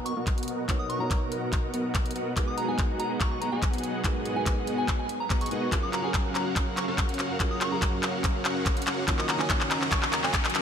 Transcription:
Already playing: felt piano B2 B3 D#4 A#4 C#5, ambient pad B2 F#3 D#4 A#4, supersaw synth B3 F#4 A#4 D#5 F#5
0.05 synth bell C#6, closed hi-hat
0.17 supersaw synth B3 F#4 A#4 D#5 F#5
0.27 kick, clap, closed hi-hat
0.38 closed hi-hat
0.43 closed hi-hat
0.48 closed hi-hat
0.68 felt piano B2 B3 D#4 A#4 C#5, supersaw synth B3 F#4 F#5, kick, clap, closed hi-hat
0.79 synth bell D#6
0.89 synth bell C#6, closed hi-hat
0.99 felt piano B2 B3 D#4 A#4 C#5, synth bell A#5
1.10 synth bell A#5, kick, clap, closed hi-hat
1.32 closed hi-hat
1.53 kick, clap, closed hi-hat
1.74 supersaw synth B3 F#4 A#4 D#5 F#5, closed hi-hat
1.95 kick, clap, closed hi-hat
2.06 closed hi-hat
2.11 closed hi-hat
2.16 supersaw synth B3 F#4 A#4 D#5 F#5, closed hi-hat
2.36 ambient pad G#2 B3 G#4, felt piano G#3 D#4 F#4 A#4 B4, supersaw synth G#4, kick, clap, closed hi-hat
2.48 synth bell D#6
2.58 synth bell A#5, closed hi-hat
2.67 felt piano G#3 D#4 F#4 A#4 B4, synth bell G#5
2.79 kick, clap, closed hi-hat
3.00 synth bell A#5, closed hi-hat
3.20 synth bell C#6, kick, clap, closed hi-hat
3.31 synth bell C#6
3.41 synth bell A#5, closed hi-hat
3.52 supersaw synth B3 F#4 G#4 D#5 F#5, synth bell G#5
3.63 kick, clap, closed hi-hat
3.73 closed hi-hat
3.78 closed hi-hat
3.83 closed hi-hat
4.03 felt piano G#3 D#4 F#4 A#4 B4, kick, clap, closed hi-hat
4.25 closed hi-hat
4.34 felt piano G#3 D#4 F#4 A#4, synth bell G#5
4.38 felt piano B4
4.46 synth bell G#5, kick, clap, closed hi-hat
4.67 closed hi-hat
4.78 synth bell G#5
4.88 kick, clap, closed hi-hat
4.99 synth bell G#5
5.09 closed hi-hat
5.20 synth bell A#5
5.30 supersaw synth B3 F#4 G#4 D#5 F#5, synth bell A#5, kick, clap, closed hi-hat
5.41 synth bell C#6, closed hi-hat
5.46 closed hi-hat
5.50 felt piano G#3 D#4 F#4 A#4 B4, supersaw synth B3 F#4 G#4 D#5 F#5, closed hi-hat
5.71 ambient pad F#2 A#3, felt piano F#3 F4 G#4, kick, clap, closed hi-hat, riser
5.83 synth bell D#6
5.93 synth bell A#5, clap, closed hi-hat
6.02 felt piano F#3 C#4 G#4, synth bell G#5
6.06 felt piano A#4
6.14 kick, clap, closed hi-hat
6.35 synth bell A#5, clap, closed hi-hat
6.56 kick, clap, closed hi-hat
6.77 synth bell C#6, clap, closed hi-hat
6.88 supersaw synth C#4 F#4 A#4 F5 F#5
6.98 kick, clap, closed hi-hat
7.09 closed hi-hat
7.14 closed hi-hat
7.19 clap, closed hi-hat
7.39 felt piano F#3 C#4 F4 G#4 A#4, kick, clap, closed hi-hat
7.51 synth bell D#6
7.61 synth bell C#6, clap, closed hi-hat
7.70 felt piano F#3 C#4 G#4 A#4, synth bell A#5
7.82 kick, clap, closed hi-hat
8.03 clap, closed hi-hat
8.24 kick, clap, closed hi-hat
8.45 supersaw synth C#4 F#4 A#4 F5 F#5, clap, closed hi-hat
8.66 kick, clap, closed hi-hat
8.77 closed hi-hat
8.82 closed hi-hat
8.87 supersaw synth C#4 F#4 A#4 F5 F#5, clap, closed hi-hat
9.07 ambient pad D#2 D#3 F#3 C#4, felt piano D#3 A#3 F4 F#4 C#5, kick, clap, closed hi-hat
9.19 synth bell D#6, clap
9.29 synth bell A#5, clap, closed hi-hat
9.38 felt piano D#3 A#3 F#4 C#5, synth bell G#5, clap
9.50 kick, clap, closed hi-hat
9.61 clap
9.71 synth bell A#5, clap, closed hi-hat
9.82 clap
9.92 synth bell C#6, kick, clap, closed hi-hat
10.03 synth bell C#6, clap
10.13 synth bell A#5, clap, closed hi-hat
10.24 supersaw synth C#4 F#4 A#4 D#5 F#5, synth bell G#5, clap
10.34 kick, clap, closed hi-hat
10.45 clap, closed hi-hat
10.50 closed hi-hat
10.55 clap, closed hi-hat

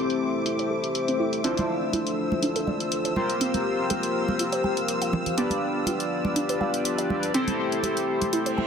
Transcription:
Already playing: analog synth pad A3 E4 G4 C5 E5, analog polysynth C4 E4 G4 A4 C5, string machine D6
0.10 closed hi-hat
0.46 synth pluck E4, closed hi-hat
0.59 synth pluck C5, closed hi-hat
0.71 synth pluck G4
0.84 closed hi-hat
0.95 closed hi-hat
1.08 synth pluck C4, closed hi-hat
1.20 synth pluck E4
1.33 closed hi-hat
1.44 analog synth pad F3 D4 C5, synth pluck C4, analog polysynth D4 E4 F4 A4 C5, string machine E6, closed hi-hat
1.57 closed hi-hat, high conga
1.93 synth pluck E4, closed hi-hat, high conga
2.07 closed hi-hat
2.32 high conga
2.43 synth pluck D4, closed hi-hat
2.56 synth pluck A4, closed hi-hat
2.67 synth pluck D5, high conga
2.80 closed hi-hat
2.92 closed hi-hat
3.05 synth pluck C5, closed hi-hat
3.16 analog synth pad A#3 G4 F5, analog polysynth C4 F4 G4 A#4 C5, high conga
3.30 closed hi-hat
3.41 synth pluck C4, closed hi-hat
3.54 closed hi-hat, high conga
3.90 synth pluck G4, closed hi-hat, high conga
4.03 closed hi-hat
4.28 high conga
4.39 synth pluck F4, closed hi-hat
4.52 synth pluck C5, closed hi-hat
4.64 synth pluck G5, high conga
4.77 closed hi-hat
4.88 closed hi-hat
5.02 synth pluck F5, closed hi-hat
5.13 high conga, low conga
5.26 closed hi-hat, low conga
5.37 synth pluck B3, analog synth pad B3 D5, analog polysynth D4 F4 G4 B4 D5, closed hi-hat
5.50 closed hi-hat, high conga
5.86 synth pluck F4, closed hi-hat, high conga
6.00 closed hi-hat
6.25 high conga
6.36 synth pluck D4, closed hi-hat
6.49 synth pluck B4, closed hi-hat
6.61 synth pluck F5, high conga
6.74 closed hi-hat
6.85 closed hi-hat
6.98 synth pluck D5, closed hi-hat
7.10 high conga
7.23 closed hi-hat
7.34 analog synth pad A3 E4 C5 E5, analog polysynth C4 E4 G4 A4 C5, synth pluck C4, closed hi-hat
7.47 closed hi-hat, high conga
7.72 closed hi-hat
7.83 synth pluck G4, closed hi-hat, high conga
7.97 closed hi-hat
8.22 closed hi-hat, high conga
8.33 synth pluck E4, closed hi-hat, reverse cymbal
8.46 synth pluck C5, closed hi-hat
8.57 synth pluck G5, high conga

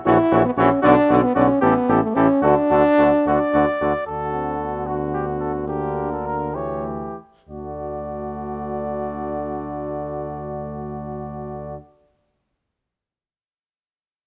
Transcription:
0.05 bass trombone A#1, trombone E3, french horn E4, flugelhorn F#4, trumpet C#5
0.31 bass trombone A#1, trombone E3, flugelhorn F#4, trumpet C#5
0.46 french horn B3
0.57 bass trombone A#1, trombone E3, french horn C#4, flugelhorn F#4, trumpet C#5
0.82 bass trombone B1, trombone D3, french horn D4, flugelhorn F#4, trumpet D5
1.09 bass trombone B1, trombone D3, flugelhorn F#4, trumpet D5
1.23 french horn B3
1.35 bass trombone B1, trombone D3, french horn C#4, flugelhorn F#4, trumpet D5
1.61 bass trombone A1, trombone E3, french horn B3, flugelhorn G4, trumpet A4
1.88 bass trombone A1, trombone E3, flugelhorn G4, trumpet A4
2.03 french horn A3
2.15 bass trombone A1, trombone E3, french horn C#4, flugelhorn G4, trumpet A4
2.42 bass trombone D2, trombone D3, french horn D4, flugelhorn F#4, trumpet A4
2.70 bass trombone D2, trombone D3, flugelhorn F#4, trumpet A4
2.98 bass trombone D2, trombone D3, flugelhorn F#4, trumpet A4
3.26 bass trombone D2, trombone D3, flugelhorn F#4, trumpet D5
3.54 bass trombone D2, trombone D3, flugelhorn F#4
3.81 bass trombone D2, trombone D3, flugelhorn F#4
4.07 bass trombone D2, trombone D3, french horn D4, flugelhorn F#4, trumpet A4
4.33 french horn C4
4.59 french horn B3
4.86 flugelhorn F#4, trumpet F#4
5.13 flugelhorn G4
5.40 flugelhorn A4
5.67 trombone D3, french horn A#3, trumpet G4, flugelhorn A#4
6.12 trumpet A4
6.25 trumpet A#4
6.54 trombone E3, french horn A3, flugelhorn G4, trumpet C#5
7.49 bass trombone D2, trombone D3, french horn A3, flugelhorn F#4, trumpet D5

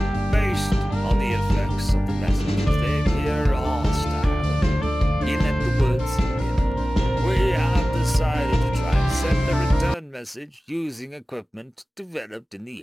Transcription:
Already playing: steel-string acoustic guitar G2 D3 G3 A#3 D4, clean electric guitar G2 A#3 G4, trumpet G4
0.13 fingered electric bass G1, steel-string acoustic guitar G3 A#3 D4, clean electric guitar G4, open hi-hat
0.33 fingered electric bass G1, steel-string acoustic guitar D3 G3 A#3 D4, trumpet G4, kick, closed hi-hat
0.53 fingered electric bass G1, steel-string acoustic guitar G3 A#3 D4, open hi-hat
0.71 fingered electric bass G1, steel-string acoustic guitar G2 D3 G3 A#3 D4, clean electric guitar G4, kick, snare, closed hi-hat
0.91 fingered electric bass G1, steel-string acoustic guitar G3 A#3 D4, trumpet A#4, open hi-hat
1.11 fingered electric bass G1, steel-string acoustic guitar G2 D3 G3 A#3 D4, kick, closed hi-hat
1.30 fingered electric bass G1, steel-string acoustic guitar G3 A#3 D4, open hi-hat
1.50 fingered electric bass G1, steel-string acoustic guitar G2 D3 G3 A#3 D4, kick, snare, closed hi-hat
1.69 fingered electric bass G1, steel-string acoustic guitar G3 A#3 D4, clean electric guitar G4, open hi-hat
1.88 fingered electric bass G1, steel-string acoustic guitar D3 G3 A#3 D4, kick, closed hi-hat
2.07 fingered electric bass G1, steel-string acoustic guitar G3 A#3 D4, open hi-hat
2.26 fingered electric bass G1, steel-string acoustic guitar G2 D3 G3 A#3 D4, clean electric guitar G4, kick, snare
2.38 snare
2.46 fingered electric bass G1, steel-string acoustic guitar G3 A#3 D4, snare
2.58 snare
2.66 fingered electric bass D2, steel-string acoustic guitar D3 F3 A3 D4, trumpet D5, kick, closed hi-hat
2.86 fingered electric bass D2, steel-string acoustic guitar F3 A3 D4, open hi-hat
3.05 fingered electric bass D2, steel-string acoustic guitar D3 F3 A3 D4, clean electric guitar F4, trumpet A4, kick, snare, closed hi-hat
3.26 fingered electric bass D2, steel-string acoustic guitar F3 A3 D4, clean electric guitar A4, open hi-hat
3.45 fingered electric bass D2, steel-string acoustic guitar D3 F3 A3 D4, clean electric guitar F4, trumpet A4, kick, closed hi-hat
3.65 fingered electric bass D2, steel-string acoustic guitar F3 A3 D4, open hi-hat
3.84 fingered electric bass D2, steel-string acoustic guitar D3 F3 A3 D4, clean electric guitar G4, trumpet A4, kick, snare, closed hi-hat
3.96 clean electric guitar A4
4.04 fingered electric bass D2, steel-string acoustic guitar F3 A3 D4, clean electric guitar F4, open hi-hat
4.24 fingered electric bass D2, steel-string acoustic guitar D3 F3 A3 D4, trumpet D5, kick, closed hi-hat
4.43 fingered electric bass D2, steel-string acoustic guitar F3 A3 D4, open hi-hat
4.62 steel-string acoustic guitar D3 F3 A3 D4, clean electric guitar F4, trumpet C5, kick, snare, closed hi-hat
4.82 fingered electric bass D2, steel-string acoustic guitar F3 A3 D4, clean electric guitar A4, trumpet D5, open hi-hat
5.00 fingered electric bass D2, steel-string acoustic guitar D3 F3 A3 D4, clean electric guitar F4, kick, closed hi-hat
5.21 fingered electric bass D2, steel-string acoustic guitar F3 A3 D4, trumpet C5, open hi-hat
5.40 fingered electric bass D2, steel-string acoustic guitar D3 F3 A3 D4, clean electric guitar A4, kick, snare, closed hi-hat
5.59 fingered electric bass A#1, clean electric guitar A#2, steel-string acoustic guitar F3 C4 D4, open hi-hat
5.79 steel-string acoustic guitar A#2 D3 F3 C4 D4, trumpet A#4, kick, closed hi-hat
5.99 fingered electric bass A#1, steel-string acoustic guitar F3 C4 D4, trumpet A4, open hi-hat
6.19 fingered electric bass A#1, steel-string acoustic guitar A#2 D3 F3 C4 D4, kick, snare, closed hi-hat
6.38 fingered electric bass A#1, steel-string acoustic guitar F3 C4 D4, clean electric guitar A#4, trumpet A#4, open hi-hat
6.57 fingered electric bass A#1, steel-string acoustic guitar D3 F3 C4 D4, kick, closed hi-hat
6.77 fingered electric bass A#1, steel-string acoustic guitar F3 C4 D4, open hi-hat
6.96 fingered electric bass A#1, steel-string acoustic guitar A#2 D3 F3 C4 D4, clean electric guitar A#4, kick, snare, closed hi-hat
7.17 fingered electric bass A#1, steel-string acoustic guitar F3 C4 D4, open hi-hat
7.36 fingered electric bass A#1, steel-string acoustic guitar A#2 D3 F3 C4 D4, kick, closed hi-hat
7.56 fingered electric bass A#1, steel-string acoustic guitar F3 C4 D4, open hi-hat
7.75 steel-string acoustic guitar A#2 D3 F3 C4 D4, kick, snare, closed hi-hat
7.93 fingered electric bass A#1, steel-string acoustic guitar F3 C4 D4, clean electric guitar A#4, open hi-hat
8.12 steel-string acoustic guitar D3 F3 C4 D4, kick, closed hi-hat
8.33 fingered electric bass A#1, steel-string acoustic guitar F3 C4 D4, trumpet A#4, open hi-hat
8.52 fingered electric bass A#1, steel-string acoustic guitar A#2 D3 F3 C4 D4, clean electric guitar A#4, kick, snare, closed hi-hat
8.73 fingered electric bass A#1, steel-string acoustic guitar F3 C4 D4, trumpet A4, open hi-hat
8.92 fingered electric bass C2, steel-string acoustic guitar C3 E3 G3 D4 E4, transistor combo organ D4 E4 C5, trumpet G4, kick, crash
9.11 fingered electric bass C2, steel-string acoustic guitar G3 D4 E4, hi-hat pedal, open hi-hat
9.24 trumpet C5
9.30 fingered electric bass C2, steel-string acoustic guitar E3 G3 D4, clean electric guitar E4, kick, snare, hi-hat pedal, open hi-hat
9.50 fingered electric bass C2, steel-string acoustic guitar G3 D4 E4, trumpet A4, hi-hat pedal, open hi-hat
9.70 fingered electric bass C2, steel-string acoustic guitar C3 E3 G3 D4 E4, trumpet A#4, kick, hi-hat pedal, open hi-hat
9.80 clean electric guitar E4
9.89 fingered electric bass D2, steel-string acoustic guitar E4, clean electric guitar G4, hi-hat pedal, open hi-hat

